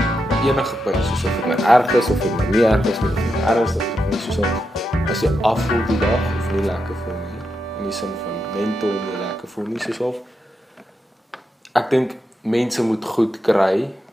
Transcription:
Already playing: clav A#4
0.00 fingered electric bass A1, horn section G3 C#4 E4 C#5, clean electric guitar C#4 G4 B4
0.18 clav A4
0.30 fingered electric bass A1, horn section G3 C#4 E4 C#5, clean electric guitar C#4 G4 B4, clav A4, kick, snare, crash
0.49 clav C#5
0.93 fingered electric bass E1, clav E3, clean electric guitar A3 D4 G4 B4, kick, crash
1.25 clav G3 D4 F#4, muted clean electric guitar stroke, closed hi-hat
1.42 clean electric guitar B3 D4 G4 B4, clav D4 F#4
1.57 clean electric guitar G3, muted clean electric guitar stroke, snare, closed hi-hat
1.75 muted clean electric guitar stroke
1.88 clav G3 D4 F#4, horn section B3 D4 G4 D5, clean electric guitar D4 G4 B4, muted fingered electric bass stroke, snare, closed hi-hat
2.07 fingered electric bass G1, clean electric guitar B3, muted clean electric guitar stroke, kick, closed hi-hat
2.20 clean electric guitar G3 D4 G4 B4, muted fingered electric bass stroke, closed hi-hat
2.38 fingered electric bass G1, clav G3 D4 F#4, muted clean electric guitar stroke, kick, closed hi-hat
2.52 clean electric guitar D4 G4 B4, closed hi-hat
2.70 fingered electric bass B1, clav E3, clean electric guitar G3, muted clean electric guitar stroke, kick
2.84 clean electric guitar D4 G4 B4, clav D4 F#4, muted clean electric guitar stroke, snare, closed hi-hat
3.01 fingered electric bass G1, clav E3, kick, snare
3.16 fingered electric bass E1, clav G3 D4 F#4, clean electric guitar A3, muted clean electric guitar stroke, open hi-hat
3.34 fingered electric bass D#1, clean electric guitar G3 D4 G4 C#5, snare
3.48 clav E3, clean electric guitar A3 D4 G4 B4, closed hi-hat
3.66 fingered electric bass E1, muted clean electric guitar stroke
3.80 clav G3 D4 F#4, clean electric guitar G3, muted clean electric guitar stroke, closed hi-hat
3.97 fingered electric bass G1, clav D4 F#4, clean electric guitar D4 G4 B4, kick
4.12 muted fingered electric bass stroke, muted clean electric guitar stroke, snare, closed hi-hat
4.29 fingered electric bass E1, clean electric guitar A3, muted clean electric guitar stroke
4.43 clav G3 D4 F#4, clean electric guitar B3 D4 G4 B4, closed hi-hat
4.61 muted clean electric guitar stroke
4.75 clean electric guitar D4 G4 B4, muted fingered electric bass stroke, muted clean electric guitar stroke, closed hi-hat
4.92 fingered electric bass E2, clav G3 D4 F#4, muted clean electric guitar stroke, kick
5.06 clean electric guitar G3 D4 G4 B4, closed hi-hat
5.24 fingered electric bass D2, clav E3, clean electric guitar G3, muted clean electric guitar stroke, kick
5.38 clean electric guitar A3, clav D4 F#4
5.55 fingered electric bass B1, clav E3, muted clean electric guitar stroke, snare
5.69 fingered electric bass E1, clav G3 D4 F#4, clean electric guitar D4 G4 B4, muted clean electric guitar stroke
5.87 fingered electric bass D#1, clean electric guitar B3, muted clean electric guitar stroke, snare
6.00 fingered electric bass E1, clav G3 D4 F#4, horn section B3 D4 G4 D5, clean electric guitar B3 D4 G4, kick, crash
6.05 clean electric guitar B4

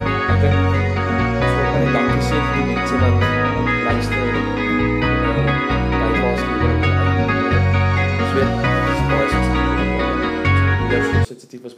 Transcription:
Already playing: picked electric bass G#1, steel-string acoustic guitar F#3 A#3 C#4 F#4, string machine C#5 F#5 A#5 D#6
0.05 transistor combo organ C#4 D#4 F#4 C#5, clean electric guitar C#4 G#4
0.29 picked electric bass F#1, steel-string acoustic guitar F#3 A#3 C#4 F#4, clean electric guitar A#3 F#4
0.51 transistor combo organ C#4 D#4 F#4 A#4, clean electric guitar C#4 A#4
0.74 steel-string acoustic guitar F#3 A#3 C#4 F#4, clean electric guitar B3 G#4
0.96 clean electric guitar A#3 F#4, transistor combo organ C#4 D#4 F#4 A#4
1.08 steel-string acoustic guitar F#3 A#3 C#4 F#4
1.19 picked electric bass A#1, clean electric guitar A#3 F#4
1.40 picked electric bass B1, steel-string acoustic guitar F#3 B3 C#4 F#4, transistor combo organ C#4 D#4 F#4 B4, clean electric guitar D#4 B4, string machine B5
1.64 clean electric guitar C#4 A#4
1.74 picked electric bass C#2, steel-string acoustic guitar F#3 B3 C#4 F#4
1.86 clean electric guitar B3 G#4, transistor combo organ C#4 D#4 F#4 B4
2.08 picked electric bass B1, steel-string acoustic guitar F#3 B3 C#4 F#4, clean electric guitar A#3 F#4
2.31 transistor combo organ C#4 D#4 F#4 B4, clean electric guitar C#4 A#4
2.54 steel-string acoustic guitar F#3 B3 C#4 F#4, clean electric guitar B3 G#4
2.76 clean electric guitar B3 F#4, transistor combo organ C#4 D#4 F#4 A#4
2.88 steel-string acoustic guitar F#3 B3 C#4 F#4
2.99 picked electric bass F#1, clean electric guitar A#3 F#4
3.21 picked electric bass G#1, steel-string acoustic guitar G#3 B3 D#4 A#4, string machine B3 G#5 A#5, transistor combo organ B3 D#4 G#4 A#4, clean electric guitar D#4 B4
3.44 clean electric guitar C#4 A#4
3.56 picked electric bass A#1, steel-string acoustic guitar G#3 B3 D#4 A#4
3.66 transistor combo organ B3 D#4 G#4 A#4, clean electric guitar B3 G#4
3.89 picked electric bass G#1, steel-string acoustic guitar G#3 B3 D#4 A#4, clean electric guitar A#3 F#4
4.11 transistor combo organ B3 D#4 G#4 A#4, clean electric guitar B3 G#4
4.34 steel-string acoustic guitar G#3 B3 D#4 A#4, clean electric guitar C#4 A#4
4.57 transistor combo organ B3 D#4 G#4 C#5, clean electric guitar B3 G#4
4.69 steel-string acoustic guitar G#3 B3 D#4 A#4
4.79 picked electric bass A#1, clean electric guitar B3 G#4
5.02 picked electric bass B1, steel-string acoustic guitar F#3 C#4 D#4 F#4, transistor combo organ C#4 D#4 F#4 B4, clean electric guitar D#4 B4, string machine C#5 F#5 B5
5.24 clean electric guitar C#4 A#4
5.36 picked electric bass C#2, steel-string acoustic guitar C#4 D#4 F#4
5.47 clean electric guitar B3 G#4, transistor combo organ C#4 D#4 F#4 B4
5.70 picked electric bass B1, steel-string acoustic guitar F#3 C#4 D#4 F#4, clean electric guitar A#3 F#4
5.92 clean electric guitar C#4 A#4, transistor combo organ C#4 D#4 F#4 B4
6.14 steel-string acoustic guitar F#3 C#4 D#4 F#4, clean electric guitar B3 G#4
6.38 clean electric guitar B3 F#4, transistor combo organ C#4 D#4 F#4 B4
6.50 steel-string acoustic guitar C#4 D#4 F#4
6.61 picked electric bass E1, clean electric guitar A#3 F#4
6.83 picked electric bass F#1, steel-string acoustic guitar F#3 A#3 C#4 F#4, transistor combo organ C#4 D#4 F#4 A#4, clean electric guitar F#4 C#5, string machine A#5
7.06 clean electric guitar C#4 A#4
7.16 picked electric bass G#1, steel-string acoustic guitar F#3 A#3 C#4 F#4
7.28 transistor combo organ C#4 D#4 F#4 G#4, clean electric guitar C#4 G#4
7.50 picked electric bass F#1, steel-string acoustic guitar F#3 A#3 C#4 F#4, clean electric guitar A#3 F#4
7.74 transistor combo organ C#4 D#4 F#4 C#5, clean electric guitar C#4 A#4
7.95 steel-string acoustic guitar F#3 A#3 C#4 F#4, clean electric guitar B3 G#4
8.18 clean electric guitar A#3 F#4, transistor combo organ C#4 D#4 F#4 A#4
8.29 steel-string acoustic guitar F#3 A#3 C#4 F#4
8.41 picked electric bass A#1, clean electric guitar A#3 F#4
8.64 picked electric bass B1, steel-string acoustic guitar F#3 C#4 D#4 F#4, transistor combo organ C#4 D#4 F#4 B4, clean electric guitar D#4 B4, string machine B5 D#6
8.87 clean electric guitar C#4 A#4
8.98 picked electric bass C#2, steel-string acoustic guitar C#4 D#4 F#4
9.09 clean electric guitar B3 G#4, transistor combo organ C#4 D#4 F#4 B4
9.32 picked electric bass B1, steel-string acoustic guitar F#3 C#4 D#4 F#4, clean electric guitar A#3 F#4
9.54 transistor combo organ C#4 D#4 F#4 B4, clean electric guitar C#4 A#4
9.77 steel-string acoustic guitar F#3 C#4 D#4 F#4, clean electric guitar B3 G#4
9.99 clean electric guitar B3 F#4, transistor combo organ C#4 D#4 F#4 B4
10.11 steel-string acoustic guitar C#4 D#4 F#4
10.22 picked electric bass E1, clean electric guitar A#3 F#4
10.44 picked electric bass F#1, steel-string acoustic guitar G#3 A#3 C#4 F#4, transistor combo organ C#4 F#4 G#4 A#4, clean electric guitar F#4 C#5, string machine A#4 G#5 C#6
10.67 clean electric guitar C#4 A#4
10.79 picked electric bass G#1, steel-string acoustic guitar G#3 A#3 C#4 F#4
10.90 transistor combo organ C#4 F#4 G#4 A#4, clean electric guitar C#4 G#4
11.13 picked electric bass F#1, steel-string acoustic guitar G#3 A#3 C#4 F#4, clean electric guitar A#3 F#4

